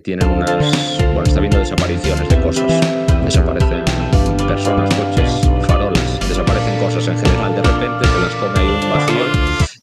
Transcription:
0.21 fretless electric bass D2, tine electric piano D3 D4 A4 C5 F5, clean electric guitar F4 A4 C5, kick, closed hi-hat
0.34 muted clean electric guitar stroke
0.47 tine electric piano D4 A4 C5 F5, clean electric guitar F4 A4 C5, closed hi-hat
0.60 fretless electric bass D3, clean electric guitar F4 A4 C5
0.73 snare, closed hi-hat
0.86 muted clean electric guitar stroke
0.99 fretless electric bass D2, clean electric guitar F4 A4 C5, kick, closed hi-hat
1.12 muted clean electric guitar stroke
1.25 fretless electric bass D2, kick, closed hi-hat
1.39 muted clean electric guitar stroke
1.51 clean electric guitar F4 A4 C5, kick, closed hi-hat
1.65 muted clean electric guitar stroke
1.78 fretless electric bass F2, muted clean electric guitar stroke, snare, closed hi-hat
1.91 muted clean electric guitar stroke
2.04 fretless electric bass D2, clean electric guitar F4 A4 C5, open hi-hat
2.17 clean electric guitar F4 A4 C5, closed hi-hat
2.30 fretless electric bass E2, tine electric piano E3 C4 G4 B4 E5, clean electric guitar G4 B4 E5, kick, closed hi-hat
2.43 muted clean electric guitar stroke
2.56 tine electric piano C4 G4 B4 E5, clean electric guitar G4 B4 E5, closed hi-hat
2.69 fretless electric bass E3, clean electric guitar G4 B4 E5
2.82 snare, closed hi-hat
2.96 muted clean electric guitar stroke
3.08 fretless electric bass E2, clean electric guitar G4 B4 E5, kick, closed hi-hat
3.22 muted clean electric guitar stroke
3.34 fretless electric bass E2, muted clean electric guitar stroke, kick, closed hi-hat
3.48 muted clean electric guitar stroke
3.60 clean electric guitar G4 B4 E5, tine electric piano A5, kick, closed hi-hat
3.74 clean electric guitar G4 B4 E5
3.86 fretless electric bass B1, tine electric piano G5, muted clean electric guitar stroke, snare, closed hi-hat
4.00 clean electric guitar G4 B4 E5
4.12 fretless electric bass G1, tine electric piano G2 D4 G4 B4 F5, clean electric guitar F4 B4 D5, kick, open hi-hat
4.26 muted clean electric guitar stroke, closed hi-hat
4.39 clean electric guitar F4 B4 D5, closed hi-hat
4.52 muted clean electric guitar stroke
4.64 tine electric piano D4 G4 B4 F5, clean electric guitar F4 B4 D5, closed hi-hat
4.77 fretless electric bass G2, clean electric guitar F4 B4 D5
4.91 snare, closed hi-hat
5.04 muted clean electric guitar stroke
5.17 fretless electric bass B2, clean electric guitar F4 B4 D5, kick, closed hi-hat
5.30 muted clean electric guitar stroke
5.43 fretless electric bass B1, kick, closed hi-hat
5.56 muted clean electric guitar stroke
5.69 clean electric guitar F4 B4 D5, kick, closed hi-hat
5.82 muted clean electric guitar stroke
5.95 fretless electric bass B1, muted clean electric guitar stroke, snare, closed hi-hat
6.08 muted clean electric guitar stroke
6.21 fretless electric bass G1, clean electric guitar F4 B4 D5, open hi-hat
6.34 clean electric guitar F4 B4 D5, closed hi-hat
6.47 fretless electric bass A#1, tine electric piano A#2 D4 A4 A#4 F5, clean electric guitar F4 A4 D5, kick, snare, crash
7.25 fretless electric bass A#1, tine electric piano D4 A4 A#4 F5, clean electric guitar F4 A4 D5, kick, snare
7.64 fretless electric bass A#1, clean electric guitar F4 A4 D5, tine electric piano D6 F6, kick, snare
8.03 fretless electric bass A#1, clean electric guitar F4 A4 D5, tine electric piano D6 F6, kick, snare, crash
8.56 fretless electric bass D2, tine electric piano D3 D4 A4 C5 F5, tenor saxophone D4, muted clean electric guitar stroke, kick, closed hi-hat
8.68 clean electric guitar F4 C5 D5
8.82 tine electric piano D4 A4 C5 F5, clean electric guitar F4 C5 D5, closed hi-hat
8.95 fretless electric bass D3, muted clean electric guitar stroke
9.08 tenor saxophone F4, muted clean electric guitar stroke, cross-stick, closed hi-hat
9.21 clean electric guitar F4 C5 D5
9.34 fretless electric bass D2, clean electric guitar F4 C5 D5, kick, closed hi-hat
9.47 muted clean electric guitar stroke, closed hi-hat
9.60 fretless electric bass D2, tenor saxophone E4, muted clean electric guitar stroke, kick, closed hi-hat

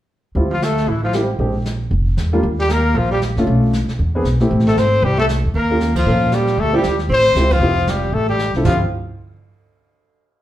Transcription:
0.35 upright bass D2, grand piano G3 C4 E4 F4, brush sweep
0.50 alto saxophone F3, trumpet F4
0.62 alto saxophone A3, trumpet A4, snare, hi-hat pedal
0.77 snare
0.87 upright bass A1, alto saxophone E3, trumpet E4, brush sweep
1.04 alto saxophone F3, trumpet F4
1.13 grand piano G3 C4 E4 G4, snare, hi-hat pedal
1.39 upright bass A#1, grand piano G#3 C4 D4 G4, brush sweep
1.66 snare, hi-hat pedal
1.91 upright bass F1, brush sweep
2.17 upright bass E2, snare, hi-hat pedal
2.33 grand piano G3 A#3 D4 F4
2.43 upright bass D#2, brush sweep
2.59 alto saxophone G3, trumpet G4
2.69 alto saxophone A#3, trumpet A#4, snare, hi-hat pedal
2.95 upright bass A#1, alto saxophone F3, trumpet F4, brush sweep
3.11 alto saxophone G3, trumpet G4
3.22 snare, hi-hat pedal
3.37 upright bass F#2, grand piano A3 C#4 D4 F4, snare
3.47 upright bass B1, brush sweep
3.73 snare, hi-hat pedal
3.88 muted upright bass stroke, snare
3.99 upright bass E2, brush sweep
4.15 grand piano B3 C4 D4 G#4
4.24 upright bass B1, snare, hi-hat pedal
4.40 grand piano A3 C4 E4 G4, snare
4.51 upright bass A1, brush sweep
4.60 snare
4.67 alto saxophone A3, trumpet A4, snare
4.76 upright bass G#1, alto saxophone C4, trumpet C5, snare, hi-hat pedal
5.02 upright bass C2, alto saxophone G3, trumpet G4, brush sweep
5.18 alto saxophone A3, trumpet A4
5.29 snare, hi-hat pedal
5.44 upright bass E2
5.54 upright bass D#2, alto saxophone A#3, trumpet A#4, brush sweep
5.71 grand piano A#3 C#4 F4 G4
5.81 snare, hi-hat pedal
5.95 alto saxophone F3, trumpet F4, kick, ride
6.06 upright bass A#2, grand piano A#3 C#4 F4 A4, brush sweep
6.32 alto saxophone G3, trumpet G4, snare, hi-hat pedal
6.47 snare
6.57 upright bass D2, alto saxophone A3, trumpet A4, brush sweep
6.73 alto saxophone G3, grand piano C4 E4 F4 G4
6.77 trumpet G4
6.83 upright bass D#2, snare, hi-hat pedal
6.99 snare
7.09 upright bass A1, alto saxophone C4, brush sweep
7.13 trumpet C5
7.35 upright bass C#2, grand piano C4 E4 F4 G4, snare, hi-hat pedal
7.51 alto saxophone F3, trumpet F4, kick, ride
7.60 upright bass F1, grand piano C4 E4 F4 G4, brush sweep
7.87 alto saxophone G3, trumpet G4, snare, hi-hat pedal
8.12 upright bass A1, alto saxophone A3, trumpet A4, brush sweep
8.29 alto saxophone G3, trumpet G4
8.39 snare, hi-hat pedal
8.54 upright bass C2, grand piano D3 C4 E4 F4 A4, snare
8.65 upright bass D2, alto saxophone F3, grand piano C4 E4 F4 G4, trumpet F4, kick, floor tom, crash

